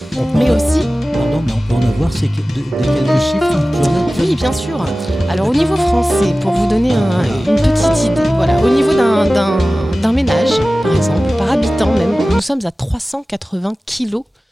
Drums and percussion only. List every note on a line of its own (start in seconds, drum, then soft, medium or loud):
0.12 hi-hat pedal medium
0.12 ride medium
0.46 ride medium
0.68 kick soft
0.81 hi-hat pedal medium
0.81 ride medium
1.02 ride soft
1.14 ride medium
1.48 hi-hat pedal soft
1.48 ride medium
1.70 ride soft
1.82 ride medium
2.04 kick soft
2.15 hi-hat pedal medium
2.15 ride medium
2.37 ride soft
2.49 ride medium
2.83 hi-hat pedal medium
2.83 ride medium
2.95 snare soft
3.05 snare soft
3.05 ride soft
3.17 ride medium
3.51 hi-hat pedal medium
3.51 ride medium
3.73 ride soft
3.85 ride medium
4.07 snare medium
4.19 snare soft
4.19 hi-hat pedal soft
4.19 ride medium
4.40 kick medium
4.40 ride soft
4.53 ride medium
4.86 hi-hat pedal soft
4.86 ride medium
5.08 kick medium
5.08 ride soft
5.20 ride medium
5.54 hi-hat pedal medium
5.54 ride medium
5.76 ride medium
6.10 snare soft
6.10 ride soft
6.22 hi-hat pedal medium
6.22 ride medium
6.56 ride medium
6.90 hi-hat pedal medium
6.90 ride medium
7.11 ride soft
7.23 ride medium
7.45 ride soft
7.57 hi-hat pedal medium
7.57 ride medium
7.79 ride soft
7.91 ride medium
8.24 hi-hat pedal medium
8.24 ride medium
8.46 kick medium
8.46 ride soft
8.58 ride medium
8.70 snare soft
8.80 snare soft
8.92 hi-hat pedal medium
8.92 ride medium
9.26 ride medium
9.60 hi-hat pedal medium
9.60 ride medium
9.81 kick medium
9.93 ride medium
10.15 kick medium
10.27 hi-hat pedal medium
10.27 ride medium
10.49 snare medium
10.49 ride soft
10.61 ride medium
10.95 hi-hat pedal soft
10.95 ride medium
11.17 kick medium
11.17 ride soft
11.29 ride medium
11.63 hi-hat pedal soft
11.63 ride medium
11.84 kick medium
11.84 ride soft
11.96 ride medium
12.19 snare medium
12.30 hi-hat pedal medium
12.30 ride medium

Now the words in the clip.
On peut mais aussi Pardon, mais on peut en avoir ces des quelques chiffres? Tu en as tu en Oui, as- bien sûr. Ouais, Alors au niveau français, pour vous donner Pour- un- voilà, une petite idée, voilà, au niveau d'un ménage, par exemple, par habitant même, nous sommes à 380 kilos